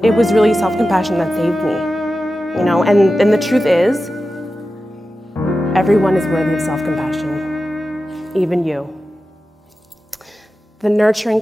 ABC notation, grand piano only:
X:1
M:4/4
L:1/8
Q:"Swing" 1/4=40
K:Eb
V:1 name="Grand piano" clef=bass
[F,,F,G,A,E]4 [B,,F,A,CD]4 | [E,,E,G,CF]8 |]